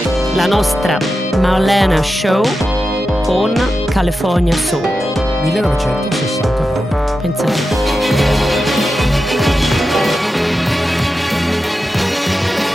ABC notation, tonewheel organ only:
X:1
M:4/4
L:1/16
Q:1/4=94
K:Cm
V:1 name="Tonewheel organ"
[G,CEc]3 [G,Cce]3 [G,CEc]2 z8 | [A,CEc]3 [A,CEc]3 [A,CEc]2 z6 [A,CEc]2 | [G,CEc]3 [G,Cce]3 [G,CEc]2 z8 | [A,CEc]3 [A,CEc]3 [A,CEc]2 z6 [A,CEc]2 |]